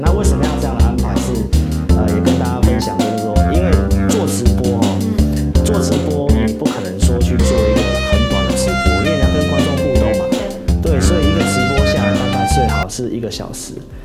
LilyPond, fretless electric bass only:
\new Staff \with { instrumentName = "Fretless electric bass" } { \clef bass \time 5/4 \key c \dorian \tempo 4 = 164 c,8 c,4. c,8 c,4. ees,4 | f,2 a,8 r4. f,8 f,8 | g,8 g,4. g,8 g,4. d,4 | f,2 a,8 r4. f,8 f,8 |
c,8 c,4. c,8 c,4. g,4 | f,2 a,8 r4. f,8 f,8 | g,8 g,4. g,8 g,4. d,4 | }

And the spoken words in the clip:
那为什么要这样的安排是？呃，也跟大家分享，就是说，因为做直播哦，做直播你不可能说去做一个很短的直播，因为你要跟观众互动嘛。对，对，所以一个直播下大概最好是一个小时。